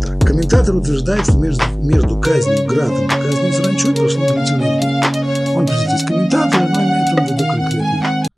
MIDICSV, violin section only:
0, 0, Header, 1, 2, 480
1, 0, Start_track
1, 0, Key_signature, -5, "minor"
1, 0, Tempo, 428571
1, 597, Time_signature, 4, 2, 24, 8
1, 9272, End_track
2, 0, Start_track
2, 0, Title_t, "Violin section"
2, 0, Program_c, 0, 48
2, 2518, Note_on_c, 0, 70, 106
2, 2741, Note_off_c, 0, 70, 0
2, 2756, Note_on_c, 0, 73, 76
2, 2980, Note_off_c, 0, 73, 0
2, 3001, Note_on_c, 0, 70, 77
2, 3223, Note_off_c, 0, 70, 0
2, 3234, Note_on_c, 0, 72, 80
2, 3459, Note_off_c, 0, 72, 0
2, 3476, Note_on_c, 0, 73, 94
2, 4392, Note_off_c, 0, 73, 0
2, 4438, Note_on_c, 0, 70, 83
2, 4661, Note_off_c, 0, 70, 0
2, 4680, Note_on_c, 0, 73, 89
2, 4903, Note_off_c, 0, 73, 0
2, 4914, Note_on_c, 0, 77, 82
2, 5139, Note_off_c, 0, 77, 0
2, 5161, Note_on_c, 0, 75, 77
2, 5383, Note_off_c, 0, 75, 0
2, 5398, Note_on_c, 0, 77, 79
2, 5736, Note_off_c, 0, 77, 0
2, 5757, Note_on_c, 0, 75, 75
2, 5869, Note_off_c, 0, 75, 0
2, 5877, Note_on_c, 0, 73, 88
2, 6101, Note_off_c, 0, 73, 0
2, 6356, Note_on_c, 0, 75, 107
2, 6580, Note_off_c, 0, 75, 0
2, 6596, Note_on_c, 0, 78, 78
2, 6820, Note_off_c, 0, 78, 0
2, 6836, Note_on_c, 0, 75, 82
2, 7060, Note_off_c, 0, 75, 0
2, 7077, Note_on_c, 0, 77, 78
2, 7301, Note_off_c, 0, 77, 0
2, 7314, Note_on_c, 0, 78, 96
2, 8230, Note_off_c, 0, 78, 0
2, 8277, Note_on_c, 0, 77, 89
2, 8501, Note_off_c, 0, 77, 0
2, 8514, Note_on_c, 0, 78, 78
2, 8739, Note_off_c, 0, 78, 0
2, 8752, Note_on_c, 0, 80, 88
2, 8978, Note_off_c, 0, 80, 0
2, 8999, Note_on_c, 0, 78, 85
2, 9222, Note_off_c, 0, 78, 0
2, 9235, Note_on_c, 0, 80, 81
2, 9272, Note_off_c, 0, 80, 0
2, 9272, End_track
0, 0, End_of_file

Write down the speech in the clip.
так. Комментатор утверждает, что между, между казнью Градом и казнью Саранчой прошло длительное время. Он пишет здесь комментаторы, но имеет он в виду конкретно